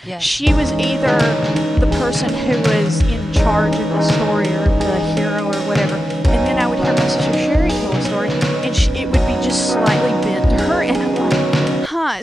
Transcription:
0.46 0.99 E3 medium
0.46 6.21 E3 medium
0.46 1.00 G#3 medium
0.46 11.86 C#4 medium
0.46 1.52 C#4 medium
0.46 1.00 C#4 medium
0.46 1.01 D#4 medium
0.46 11.86 B4 medium
0.46 11.86 D#5 medium
0.46 kick medium
0.46 ride medium
0.69 ride soft
0.83 ride medium
1.02 3.31 E3 medium
1.02 3.33 G#3 medium
1.06 3.34 C#4 medium
1.06 3.35 D#4 medium
1.06 snare soft
1.19 snare loud
1.19 ride medium
1.43 snare soft
1.56 1.89 D#4 medium
1.56 ride medium
1.77 kick medium
1.91 2.15 G#4 medium
1.91 open hi-hat medium
2.15 snare soft
2.27 2.61 C#4 medium
2.27 ride medium
2.51 snare soft
2.64 2.87 C#5 medium
2.64 snare loud
2.64 ride medium
2.86 ride soft
3.00 kick medium
3.00 ride medium
3.35 3.88 E3 medium
3.35 3.89 G#3 medium
3.35 3.69 C#4 medium
3.35 3.89 C#4 medium
3.35 kick medium
3.35 ride medium
3.39 3.90 D#4 medium
3.72 4.77 C#4 medium
3.72 ride medium
3.91 6.20 E3 medium
3.91 6.22 G#3 medium
3.97 6.23 C#4 medium
3.97 6.25 D#4 medium
4.09 snare loud
4.09 ride medium
4.45 ride medium
4.66 kick medium
4.80 5.04 G#4 medium
4.80 ride medium
5.17 6.22 C#4 medium
5.17 ride medium
5.38 ride soft
5.53 ride medium
5.75 snare loud
5.89 ride medium
6.10 ride soft
6.24 6.77 F#3 medium
6.24 6.78 B3 medium
6.24 7.31 C#4 medium
6.24 6.79 C#4 medium
6.24 11.86 B4 medium
6.24 kick medium
6.24 ride medium
6.28 6.79 D#4 medium
6.46 ride soft
6.60 ride medium
6.79 9.09 F#3 medium
6.79 9.10 B3 medium
6.79 snare soft
6.84 9.12 C#4 medium
6.84 9.13 D#4 medium
6.97 snare loud
6.97 ride medium
7.20 snare soft
7.33 7.67 D#4 medium
7.33 ride medium
7.55 kick medium
7.69 7.93 G#4 medium
7.69 open hi-hat medium
7.92 snare soft
8.05 8.39 C#4 medium
8.05 ride medium
8.28 snare soft
8.41 8.66 C#5 medium
8.41 snare loud
8.41 ride medium
8.63 ride soft
8.78 kick medium
8.78 ride medium
9.13 9.66 F#3 medium
9.13 9.67 B3 medium
9.13 9.48 C#4 medium
9.13 9.67 C#4 medium
9.13 kick medium
9.13 ride medium
9.17 9.68 D#4 medium
9.50 10.56 C#4 medium
9.50 ride medium
9.69 11.11 F#3 medium
9.69 11.12 B3 medium
9.74 11.13 C#4 medium
9.74 11.15 D#4 medium
9.86 snare loud
9.86 ride medium
10.23 ride medium
10.44 kick medium
10.58 10.82 G#4 medium
10.58 ride medium
10.95 11.30 G#4 medium
10.95 ride medium
11.14 11.86 F#3 medium
11.14 11.86 B3 medium
11.14 ride soft
11.19 11.86 C#4 medium
11.19 11.86 F#4 medium
11.31 11.66 C#5 medium
11.31 snare loud
11.31 ride medium
11.53 snare loud
11.67 11.86 C#4 medium
11.67 ride medium

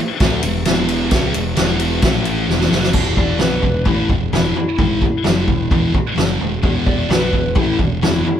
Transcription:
0.20 0.42 D2 medium
0.20 0.43 D3 medium
0.20 0.43 A3 loud
0.20 0.43 D4 medium
0.20 kick loud
0.20 snare loud
0.20 ride loud
0.43 0.65 E1 medium
0.43 0.62 E2 medium
0.43 0.62 B2 medium
0.43 ride medium
0.65 1.08 E1 loud
0.65 1.11 E2 medium
0.65 1.10 B2 loud
0.65 1.12 E3 medium
0.65 snare loud
0.65 ride loud
0.88 ride medium
1.11 1.33 C#2 loud
1.11 1.33 C#3 medium
1.11 1.34 G#3 loud
1.11 1.34 C#4 loud
1.11 kick loud
1.11 snare loud
1.11 ride loud
1.34 1.56 E1 medium
1.34 1.53 E2 medium
1.34 1.53 B2 medium
1.34 ride medium
1.56 2.00 E1 medium
1.56 2.01 E2 medium
1.56 2.01 B2 medium
1.56 2.01 E3 loud
1.56 snare loud
1.56 ride loud
1.79 ride medium
2.01 2.45 A1 loud
2.01 2.47 A2 medium
2.01 2.47 E3 medium
2.01 2.48 A3 loud
2.01 kick loud
2.01 snare loud
2.01 ride medium
2.25 ride medium
2.47 2.70 E1 loud
2.47 2.70 E2 medium
2.47 2.70 B2 medium
2.47 2.71 E3 loud
2.47 snare medium
2.61 snare medium
2.70 2.92 F#1 loud
2.70 2.92 F#2 loud
2.70 2.92 C#3 medium
2.70 2.93 F#3 medium
2.70 snare medium
2.83 snare medium
2.92 3.37 E1 medium
2.92 3.38 E2 medium
2.92 3.38 B2 medium
2.92 3.39 E3 loud
2.92 kick medium
2.92 floor tom medium
2.92 crash loud
3.17 3.40 D5 medium
3.17 kick medium
3.17 floor tom medium
3.39 3.62 B1 loud
3.39 3.62 B2 medium
3.39 3.62 F#3 medium
3.39 3.63 B3 loud
3.39 3.85 B4 medium
3.39 snare loud
3.39 floor tom medium
3.62 3.84 E1 medium
3.62 3.81 E2 medium
3.62 3.82 B2 medium
3.62 kick medium
3.62 floor tom medium
3.85 4.08 A1 medium
3.85 4.08 A2 medium
3.85 4.09 E3 medium
3.85 4.09 A3 loud
3.85 4.09 E4 medium
3.85 kick loud
3.85 floor tom medium
4.09 4.31 E1 medium
4.09 4.28 E2 medium
4.09 4.28 B2 medium
4.09 kick medium
4.09 floor tom medium
4.31 4.53 E1 medium
4.31 4.55 E2 medium
4.31 4.55 B2 loud
4.31 4.56 E3 loud
4.31 4.55 E4 medium
4.31 snare loud
4.31 floor tom medium
4.55 5.90 E4 medium
4.55 muted picked electric bass stroke soft
4.55 muted distorted electric guitar stroke medium
4.55 floor tom medium
4.78 5.00 G#1 medium
4.78 5.01 G#2 medium
4.78 5.02 D#3 loud
4.78 5.02 G#3 loud
4.78 kick loud
4.78 floor tom medium
5.02 muted picked electric bass stroke soft
5.02 muted distorted electric guitar stroke medium
5.02 kick medium
5.02 floor tom medium
5.24 5.47 F#1 medium
5.24 5.47 F#2 loud
5.24 5.47 C#3 medium
5.24 5.47 F#3 loud
5.24 snare loud
5.24 floor tom medium
5.47 5.69 E1 medium
5.47 5.67 E2 medium
5.47 5.67 B2 medium
5.47 kick medium
5.47 floor tom medium
5.70 5.92 E1 medium
5.70 5.92 E2 medium
5.70 5.93 B2 medium
5.70 5.93 E3 loud
5.70 kick loud
5.70 floor tom medium
5.94 muted distorted electric guitar stroke medium
5.94 muted picked electric bass stroke soft
5.94 kick medium
5.94 floor tom medium
6.16 6.39 F#1 loud
6.16 6.39 F#2 loud
6.16 6.39 C#3 medium
6.16 6.39 F#3 medium
6.16 snare loud
6.16 floor tom medium
6.40 6.62 E1 medium
6.40 6.59 E2 medium
6.40 6.59 B2 medium
6.40 floor tom medium
6.62 7.06 E1 medium
6.62 7.08 E2 loud
6.62 7.08 B2 loud
6.62 7.09 E3 loud
6.62 kick loud
6.62 floor tom medium
6.86 7.09 D5 medium
6.86 kick medium
6.86 floor tom medium
7.09 7.31 B1 loud
7.09 7.32 B2 medium
7.09 7.32 F#3 medium
7.09 7.32 B3 loud
7.09 snare loud
7.09 floor tom medium
7.13 7.56 B4 loud
7.32 7.54 E1 medium
7.32 7.51 E2 medium
7.32 7.51 B2 medium
7.32 kick medium
7.32 floor tom medium
7.55 7.77 A1 medium
7.55 7.78 A2 medium
7.55 7.78 E3 medium
7.55 7.78 A3 loud
7.55 7.78 E4 medium
7.55 kick loud
7.55 floor tom medium
7.78 8.00 E1 medium
7.78 7.97 E2 medium
7.78 7.97 B2 medium
7.78 kick medium
7.78 floor tom medium
8.01 8.24 E1 loud
8.01 8.24 E2 medium
8.01 8.24 B2 medium
8.01 8.25 E3 loud
8.01 8.23 E4 loud
8.01 snare loud
8.01 floor tom medium
8.25 8.39 E4 loud
8.25 muted distorted electric guitar stroke medium
8.25 muted picked electric bass stroke soft
8.25 floor tom medium

